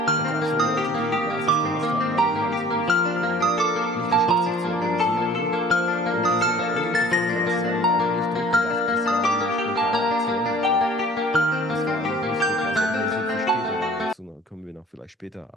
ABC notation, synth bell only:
X:1
M:4/4
L:1/16
Q:1/4=85
K:Bb
V:1 name="Synth bell"
f'3 e'4- e' d'4 b4 | f'3 e' d'3 a b4 a4 | f'3 e' f'3 a' b'4 b4 | f'3 e' d'3 a b4 g4 |
f'4 z2 g'2 ^f'4 a4 |]